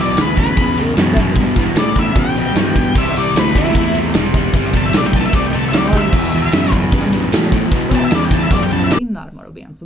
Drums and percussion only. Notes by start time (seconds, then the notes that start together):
0.17 snare, ride
0.36 kick, ride
0.57 kick, ride
0.77 ride
0.97 snare, ride
1.16 kick, ride
1.35 kick, ride
1.56 kick, ride
1.76 snare, ride
1.96 kick, ride
2.15 kick, ride
2.36 ride
2.55 snare, ride
2.76 kick, ride
2.96 kick, crash
3.16 ride
3.36 snare, ride
3.55 kick, ride
3.75 kick, ride
3.95 ride
4.14 snare, ride
4.34 kick, ride
4.54 kick, ride
4.74 kick, ride
4.93 snare, ride
5.13 kick, ride
5.33 kick, ride
5.53 ride
5.73 snare, ride
5.93 kick, ride
6.12 kick, crash
6.32 ride
6.52 snare, ride
6.72 kick, ride
6.92 kick, ride
7.13 ride
7.33 snare, ride
7.52 kick, ride
7.72 kick, ride
7.91 kick, ride
8.11 snare, ride
8.31 kick, ride
8.50 kick, ride
8.70 ride
8.90 snare, ride